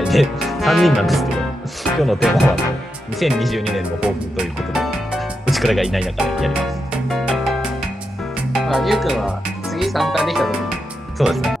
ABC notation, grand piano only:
X:1
M:4/4
L:1/8
Q:1/4=166
K:Cphr
V:1 name="Grand piano"
[D,Dd]2 [F,FA]2 [D,Dd] [F,FA]2 [C,Cc] | z2 [CFG] z [CFG] [CFG] [CFG] z | z2 [EAce]2 [CFAc] z3 | z2 [=A=d^f=a]2 [^Fcdf] z3 |
z2 [GBdg]2 [FBdf] z2 [FBdf] | [Gc=eg] [Gceg]2 z4 [Gceg] | [B=egb] [Begb]2 z4 [dgbd'] | [=d=a=b=d'] [dabd']2 z4 [=A=efa] |]
V:2 name="Grand piano"
z8 | z8 | z [G,A,E] z3 [G,A,E] z2 | z [^F,C=E]3 z2 [F,CE] z |
z3 [F,B,D] z4 | [G,B,=E] z4 [G,B,E] z2 | [B,D=E]3 z2 [B,DE] z2 | z [F,=A,=B,=E]6- [F,A,B,E] |]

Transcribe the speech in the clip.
い。で、3人なんですけど、今日のテーマはあの2022年の抱負ということで、うちからがいない中でやります。まあ、ゆうくんは次参加できたときに、そうですね。